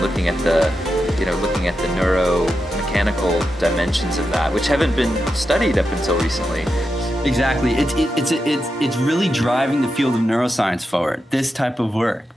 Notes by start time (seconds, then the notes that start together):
Already playing: F1 A3 C4 F4
0.04 closed hi-hat, shaker
0.16 kick, closed hi-hat, ride, shaker
0.27 F1 C4 F4 G4
0.39 open hi-hat, shaker
0.51 closed hi-hat, shaker
0.62 F2 C4 F4 C5, kick, clap, closed hi-hat, ride, shaker
0.74 closed hi-hat
0.85 F1 C4 F4 A4, cross-stick, open hi-hat, shaker
0.97 closed hi-hat, shaker
1.08 D#1 D#3 D#4 G4 A#4, kick, closed hi-hat, ride, shaker
1.20 closed hi-hat
1.32 cross-stick, open hi-hat, shaker
1.43 D#1 D#4 G4 C5, closed hi-hat, shaker
1.55 kick, clap, closed hi-hat, ride, shaker
1.67 closed hi-hat
1.78 D#1 D#4 F4 G4 C5, open hi-hat, shaker
1.90 closed hi-hat, shaker
2.02 kick, closed hi-hat, ride, shaker
2.13 D#1 D#4 G4 A#4
2.25 open hi-hat, shaker
2.37 closed hi-hat, shaker
2.48 D#2 D#4 G4 C5, kick, clap, closed hi-hat, ride, shaker
2.60 closed hi-hat
2.71 D#1 D#4 G4 A#4, open hi-hat, shaker
2.83 closed hi-hat, shaker
2.95 A#1 F3 A#3 D4 F4 A#4, kick, closed hi-hat, ride, shaker
3.06 closed hi-hat
3.18 cross-stick, open hi-hat, shaker
3.29 A#1 D4 F4 C5, closed hi-hat, shaker
3.41 kick, clap, closed hi-hat, ride, shaker
3.53 closed hi-hat
3.64 A#1 D4 F4 C5, cross-stick, open hi-hat, shaker
3.76 closed hi-hat, shaker
3.88 kick, closed hi-hat, ride, shaker
3.99 A#1 D4 F4 G4
4.11 open hi-hat, shaker
4.23 closed hi-hat, shaker
4.34 A#1 D4 F4 C5, kick, clap, closed hi-hat, ride, shaker
4.46 closed hi-hat
4.57 A#1 D4 F4 A#4, cross-stick, open hi-hat, shaker
4.69 closed hi-hat, shaker
4.81 A#1 D4 F4 A#4, kick, closed hi-hat, ride, shaker
4.92 closed hi-hat
5.04 cross-stick, open hi-hat, shaker
5.15 A#1 D4 F4 C5, closed hi-hat, shaker
5.27 kick, clap, closed hi-hat, ride, shaker
5.39 closed hi-hat
5.50 A#1 D4 F4 C5, open hi-hat, shaker
5.62 closed hi-hat, shaker
5.74 kick, closed hi-hat, ride, shaker
5.85 A#1 D4 F4 G4, closed hi-hat
5.97 open hi-hat, shaker
6.09 A#1 D4 F4 C5, closed hi-hat, shaker
6.20 kick, clap, closed hi-hat, ride, shaker
6.32 A#1 D4 F4 C5, closed hi-hat
6.44 open hi-hat, shaker
6.55 closed hi-hat, shaker
6.67 A#1 A#2 A#3 D4 F4 A#4, kick, crash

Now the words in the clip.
looking at the you know looking at the neuromechanical dimensions of that which haven't been studied up until recently. Exactly. It's it, it's it's it's really driving the field of neuroscience forward this type of work